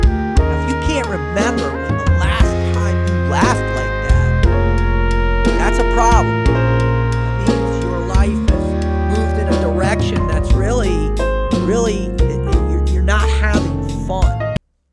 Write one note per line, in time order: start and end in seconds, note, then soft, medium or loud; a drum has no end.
0.00 0.35 D2 medium
0.00 0.40 G#3 medium
0.00 0.40 F4 medium
0.00 0.39 G4 medium
0.00 0.38 A#4 medium
0.00 0.39 D#5 medium
0.00 kick medium
0.00 ride bell medium
0.07 0.40 G4 medium
0.36 2.02 D#2 medium
0.36 1.35 D#3 medium
0.36 1.08 C#4 medium
0.36 1.09 G#4 medium
0.36 1.10 A#4 medium
0.36 1.09 A#4 loud
0.36 1.10 D#5 medium
0.36 kick loud
0.36 ride bell medium
0.70 ride bell soft
1.04 1.76 G#4 medium
1.04 ride bell soft
1.38 2.10 C#4 medium
1.38 2.11 G#4 medium
1.38 2.11 A#4 medium
1.38 2.12 F5 medium
1.38 snare medium
1.56 snare medium
1.75 1.93 C5 medium
1.89 2.09 C#5 medium
1.89 mid tom medium
2.07 2.38 E2 medium
2.07 2.48 C5 medium
2.07 mid tom medium
2.23 floor tom medium
2.40 3.38 F2 loud
2.40 3.12 C4 medium
2.40 3.13 F4 medium
2.40 3.13 G#4 medium
2.40 3.13 D#5 medium
2.40 kick loud
2.40 crash medium
2.74 4.47 C5 loud
2.74 ride bell soft
3.07 ride bell soft
3.41 4.05 G#1 loud
3.41 4.40 G#2 medium
3.41 3.48 A#3 medium
3.41 4.14 F#4 medium
3.41 4.14 G#4 medium
3.41 4.15 D#5 medium
3.41 snare medium
3.41 ride bell medium
3.48 4.17 C4 medium
3.77 ride bell soft
4.09 4.41 E1 loud
4.09 kick medium
4.09 ride bell medium
4.43 6.08 F1 loud
4.43 5.14 A#3 medium
4.43 5.15 F4 medium
4.43 5.15 G#4 medium
4.43 8.22 A#4 loud
4.43 4.51 C5 medium
4.43 kick loud
4.43 ride bell medium
4.52 5.19 C#5 medium
4.78 ride bell soft
5.11 ride bell soft
5.44 6.16 A#3 medium
5.44 5.51 E4 medium
5.44 6.17 G#4 medium
5.44 6.17 A#4 medium
5.44 snare medium
5.44 ride bell medium
5.52 6.20 F4 medium
5.79 ride bell soft
6.11 6.43 A1 loud
6.11 kick medium
6.11 ride bell medium
6.45 8.11 A#1 loud
6.45 7.43 A#2 medium
6.45 7.17 A#3 medium
6.45 7.18 C#4 medium
6.45 7.18 G#4 medium
6.45 6.53 A#4 medium
6.45 kick loud
6.45 ride bell medium
6.55 7.22 C5 loud
6.80 ride bell soft
7.12 ride bell medium
7.46 8.18 A#3 medium
7.46 8.19 C#4 medium
7.46 8.19 G#4 medium
7.46 8.19 A#4 medium
7.46 snare medium
7.46 ride bell medium
7.81 ride bell soft
8.14 8.46 D2 medium
8.14 kick medium
8.14 ride bell medium
8.48 10.13 D#2 loud
8.48 9.46 D#3 medium
8.48 9.20 G3 medium
8.48 9.20 D#4 medium
8.48 9.20 F4 medium
8.48 10.14 G4 medium
8.48 9.21 C#5 medium
8.48 kick loud
8.48 ride bell medium
8.82 ride bell soft
9.15 ride bell soft
9.48 10.20 G3 medium
9.48 10.21 D#4 medium
9.48 10.22 F4 medium
9.48 10.22 C#5 medium
9.48 snare medium
9.83 10.15 D#5 medium
9.83 high tom medium
9.99 mid tom medium
10.16 10.48 G1 medium
10.16 10.50 C6 medium
10.16 mid tom medium
10.32 floor tom medium
10.50 11.48 G#1 medium
10.50 11.49 A#3 soft
10.50 11.50 C4 medium
10.50 11.49 G4 soft
10.50 kick medium
10.50 closed hi-hat medium
10.83 11.20 G#4 medium
10.83 closed hi-hat soft
11.16 12.16 C5 medium
11.16 closed hi-hat medium
11.51 12.15 G#1 medium
11.51 11.97 F#3 soft
11.51 11.97 A#3 soft
11.51 11.98 C4 soft
11.51 11.98 F4 medium
11.51 snare medium
11.51 closed hi-hat medium
11.86 closed hi-hat soft
12.18 12.51 C2 medium
12.18 12.48 A#4 medium
12.18 kick medium
12.18 closed hi-hat medium
12.47 12.54 G4 medium
12.51 13.51 C#2 loud
12.51 12.97 F3 soft
12.51 12.98 A#3 soft
12.51 12.98 D#4 medium
12.51 13.23 G#4 medium
12.51 kick medium
12.51 closed hi-hat medium
12.87 closed hi-hat soft
13.20 13.85 A4 medium
13.20 closed hi-hat medium
13.53 14.18 F1 medium
13.53 13.99 D#3 medium
13.53 13.99 A3 soft
13.53 14.00 C#4 medium
13.53 snare medium
13.53 closed hi-hat medium
13.89 closed hi-hat soft
14.22 14.54 A1 medium
14.22 14.41 F5 medium
14.22 kick medium
14.22 closed hi-hat medium
14.40 14.57 D#5 medium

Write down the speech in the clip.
Now, if you can't remember when the last time you laughed like that, that's a problem. That means your life has moved in a direction that's really, really, it, it, you're, you're not having fun.